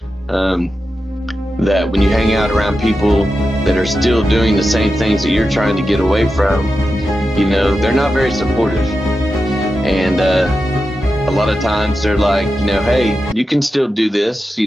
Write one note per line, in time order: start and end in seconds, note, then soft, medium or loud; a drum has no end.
0.00 1.96 B1 medium
0.00 swell medium
1.96 6.46 C#2 medium
1.96 2.47 C#2 medium
1.96 2.06 C#2 loud
1.96 6.46 G#2 medium
1.96 6.46 E3 medium
1.96 6.46 G#3 medium
1.96 2.05 C#4 medium
1.96 6.46 C#4 medium
1.96 2.78 G#4 loud
1.96 2.05 G#4 medium
1.96 2.04 E5 medium
1.96 2.78 G#5 medium
1.96 taiko loud
1.96 impact medium
2.12 2.20 C#2 medium
2.25 2.34 C#2 medium
2.25 2.33 C#4 medium
2.25 2.33 G#4 medium
2.25 2.33 E5 medium
2.25 taiko low medium
2.40 2.49 C#2 medium
2.40 taiko low medium
2.53 3.04 C#2 medium
2.53 2.63 C#2 medium
2.53 2.62 C#4 medium
2.53 2.61 G#4 medium
2.53 2.61 E5 medium
2.53 4.19 C#6 medium
2.69 2.77 C#2 medium
2.81 2.91 C#2 medium
2.81 2.90 C#4 medium
2.81 3.10 F#4 medium
2.81 2.90 G#4 medium
2.81 2.89 E5 medium
2.81 3.10 F#5 medium
2.97 3.05 C#2 medium
3.09 3.60 C#2 medium
3.09 3.19 C#2 medium
3.09 3.18 C#4 medium
3.09 4.23 E4 medium
3.09 3.18 G#4 medium
3.09 3.17 E5 medium
3.09 4.21 E5 medium
3.09 taiko medium
3.26 3.34 C#2 medium
3.37 3.48 C#2 medium
3.37 3.46 C#4 medium
3.37 3.47 G#4 medium
3.37 3.45 E5 medium
3.54 3.62 C#2 medium
3.66 3.76 C#2 loud
3.66 4.17 C#2 medium
3.66 3.75 C#4 medium
3.66 3.75 G#4 medium
3.66 3.74 E5 medium
3.66 taiko medium
3.82 3.90 C#2 medium
3.94 4.04 C#3 medium
3.94 4.03 C#4 medium
3.94 4.03 G#4 medium
3.94 4.03 E5 medium
3.94 5.61 F#5 soft
3.94 5.61 F#6 medium
3.94 taiko low medium
4.10 4.18 C#2 medium
4.23 4.32 C#2 loud
4.23 4.74 C#2 medium
4.23 4.31 C#4 medium
4.23 5.34 D#4 loud
4.23 4.31 G#4 medium
4.23 5.34 D#5 medium
4.23 4.32 E5 medium
4.23 taiko loud
4.38 4.47 C#2 medium
4.51 4.61 C#2 medium
4.51 4.59 C#4 medium
4.51 4.59 G#4 medium
4.51 4.60 E5 medium
4.51 taiko low medium
4.66 4.75 C#2 medium
4.66 taiko low soft
4.80 4.89 C#2 medium
4.80 5.30 C#2 medium
4.80 4.88 C#4 medium
4.80 4.88 G#4 medium
4.80 4.88 E5 medium
4.94 5.02 C#2 medium
5.08 5.17 C#2 medium
5.08 5.16 C#4 medium
5.08 5.16 G#4 medium
5.08 5.17 E5 medium
5.23 5.31 C#2 medium
5.36 5.45 C#2 medium
5.36 5.87 C#2 medium
5.36 5.45 C#4 medium
5.36 5.93 C#4 medium
5.36 5.44 G#4 medium
5.36 5.93 C#5 medium
5.36 5.44 E5 medium
5.36 taiko medium
5.51 5.59 C#2 medium
5.65 5.73 C#2 medium
5.65 5.73 C#4 medium
5.65 5.73 G#4 medium
5.65 5.73 E5 medium
5.65 7.31 C#6 medium
5.79 5.87 C#2 medium
5.93 6.01 C#2 medium
5.93 6.43 C#2 medium
5.93 6.01 C#4 medium
5.93 6.49 E4 medium
5.93 6.01 G#4 medium
5.93 6.01 E5 medium
5.93 6.50 E5 medium
5.93 taiko medium
6.07 6.16 C#2 medium
6.22 6.30 C#3 medium
6.22 6.30 C#4 medium
6.22 6.30 G#4 medium
6.22 6.30 E5 medium
6.22 taiko low medium
6.36 6.44 C#2 medium
6.49 10.98 C#2 medium
6.49 6.58 C#2 medium
6.49 7.00 C#2 medium
6.49 10.86 G#2 medium
6.49 10.86 G#3 medium
6.49 10.98 C4 medium
6.49 6.58 C4 medium
6.49 10.99 D#4 medium
6.49 7.05 D#4 medium
6.49 6.58 G#4 medium
6.49 7.05 D#5 medium
6.49 6.58 D#5 medium
6.49 taiko loud
6.64 6.72 C#2 medium
6.78 6.87 C#2 medium
6.78 6.86 C4 medium
6.78 6.86 G#4 medium
6.78 6.87 D#5 medium
6.78 taiko low medium
6.92 7.01 C#2 medium
6.92 taiko low soft
7.06 7.15 C#2 medium
7.06 7.57 C#2 medium
7.06 7.15 C4 medium
7.06 7.15 G#4 medium
7.06 7.62 G#4 medium
7.06 8.73 G#4 soft
7.06 7.14 D#5 medium
7.06 7.62 G#5 medium
7.06 8.73 G#5 medium
7.21 7.29 C#2 medium
7.35 7.43 C#2 medium
7.35 7.43 C4 medium
7.35 7.43 G#4 medium
7.35 7.43 D#5 medium
7.50 7.58 C#2 medium
7.63 7.72 C#2 medium
7.63 8.13 C#2 medium
7.63 7.71 C4 medium
7.63 8.19 G#4 loud
7.63 7.71 G#4 medium
7.63 7.72 D#5 medium
7.63 8.18 G#5 medium
7.63 taiko medium
7.78 7.86 C#2 medium
7.91 8.00 C#2 medium
7.91 8.00 C4 medium
7.91 8.00 G#4 medium
7.91 8.00 D#5 medium
8.06 8.14 C#2 medium
8.19 8.28 C#2 medium
8.19 8.70 C#2 medium
8.19 8.28 C4 medium
8.19 8.62 F#4 medium
8.19 8.28 G#4 medium
8.19 8.28 D#5 medium
8.19 8.62 F#5 medium
8.19 taiko medium
8.34 8.43 C#2 medium
8.48 8.57 C#3 medium
8.48 8.56 C4 medium
8.48 8.57 G#4 medium
8.48 8.56 D#5 medium
8.48 taiko low medium
8.62 8.71 C#2 medium
8.62 8.76 E4 medium
8.62 8.76 E5 medium
8.76 8.85 C#2 loud
8.76 9.27 C#2 medium
8.76 8.84 C4 medium
8.76 9.33 D#4 loud
8.76 8.84 G#4 medium
8.76 8.84 D#5 medium
8.76 9.33 D#5 medium
8.76 taiko loud
8.92 9.00 C#2 medium
9.05 9.14 C#2 medium
9.05 9.13 C4 medium
9.05 9.13 G#4 medium
9.05 9.13 D#5 medium
9.20 9.28 C#2 medium
9.33 9.83 C#2 medium
9.33 9.43 C#2 medium
9.33 9.41 C4 medium
9.33 9.75 F#4 loud
9.33 9.41 G#4 medium
9.33 9.42 D#5 medium
9.33 9.75 F#5 medium
9.48 9.56 C#2 medium
9.61 9.71 C#2 medium
9.61 9.69 C4 medium
9.61 11.27 D#4 soft
9.61 9.69 G#4 medium
9.61 11.02 D#5 medium
9.61 9.70 D#5 medium
9.75 9.85 C#2 medium
9.75 9.90 E4 medium
9.75 9.89 E5 medium
9.89 10.39 C#2 medium
9.89 9.99 C#2 medium
9.89 9.97 C4 medium
9.89 10.46 D#4 medium
9.89 9.98 G#4 medium
9.89 10.46 D#5 medium
9.89 9.97 D#5 medium
9.89 taiko medium
10.05 10.13 C#2 medium
10.18 10.27 C#2 medium
10.18 10.26 C4 medium
10.18 10.26 G#4 medium
10.18 10.26 D#5 medium
10.18 11.84 F#5 medium
10.33 10.41 C#2 medium
10.46 10.96 C#2 medium
10.46 10.55 C#2 medium
10.46 10.55 C4 medium
10.46 11.02 F#4 medium
10.46 10.55 G#4 medium
10.46 10.54 D#5 medium
10.46 11.03 F#5 medium
10.46 taiko medium
10.61 10.69 C#2 medium
10.74 10.83 C#3 medium
10.74 10.83 C4 medium
10.74 10.83 G#4 medium
10.74 10.82 D#5 medium
10.89 10.98 C#2 medium
11.02 13.32 C#2 medium
11.02 11.53 C#2 medium
11.02 11.12 C#2 medium
11.02 13.32 G#2 medium
11.02 13.32 C#3 medium
11.02 13.32 E3 medium
11.02 13.32 G#3 medium
11.02 11.11 C#4 medium
11.02 12.15 G#4 medium
11.02 11.11 G#4 medium
11.02 12.69 D#5 medium
11.02 11.10 E5 medium
11.02 12.14 G#5 medium
11.02 taiko loud
11.18 11.26 C#2 medium
11.31 11.40 C#2 medium
11.31 11.39 C#4 medium
11.31 11.39 G#4 medium
11.31 11.39 E5 medium
11.46 11.54 C#2 medium
11.59 12.09 C#2 medium
11.59 11.68 C#2 medium
11.59 11.67 C#4 medium
11.59 11.67 G#4 medium
11.59 11.68 E5 medium
11.74 11.82 C#2 medium
11.88 11.96 C#2 medium
11.88 11.96 C#4 medium
11.88 11.96 G#4 medium
11.88 11.96 E5 medium
12.02 12.11 C#2 soft
12.16 12.24 C#2 medium
12.16 12.66 C#2 medium
12.16 12.24 C#4 medium
12.16 12.24 G#4 medium
12.16 13.27 G#4 loud
12.16 12.25 E5 medium
12.16 13.27 G#5 medium
12.16 taiko medium
12.30 12.39 C#2 medium
12.44 12.53 C#2 medium
12.44 12.52 C#4 medium
12.44 12.52 G#4 medium
12.44 12.52 E5 medium
12.58 12.67 C#2 medium
12.72 12.81 C#2 medium
12.72 13.22 C#2 medium
12.72 12.81 C#4 medium
12.72 12.81 G#4 medium
12.72 12.80 E5 medium
12.72 taiko medium
12.87 12.95 C#2 medium
13.01 13.09 C#3 medium
13.01 13.10 C#4 medium
13.01 13.10 G#4 soft
13.01 13.09 E5 soft
13.16 13.24 C#2 medium
13.28 13.32 C#2 medium
13.28 13.32 G#4 medium
13.28 13.32 C#5 loud
13.28 13.32 C#6 medium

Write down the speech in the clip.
Um, that when you hang out around people that are still doing the same things that you're trying to get away from, you know, they're not very supportive. And uh, a lot of times they're like, you know, hey, you can still do this, you